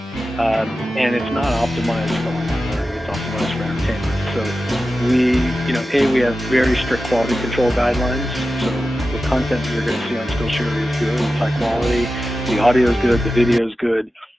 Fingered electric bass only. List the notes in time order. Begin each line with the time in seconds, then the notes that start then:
0.14 C2
0.55 G2
0.79 A2
1.43 E1
2.49 B1
2.73 E1
3.14 E1
3.79 G1
4.69 B1
5.10 E1
5.34 E1
5.75 muted fingered electric bass stroke
5.99 A1
6.64 C2
7.70 G2
7.94 C2
8.36 C2
8.99 D2
9.89 G2
10.29 D2
11.59 C2
11.82 C2
12.87 G2
13.11 C2
13.50 C2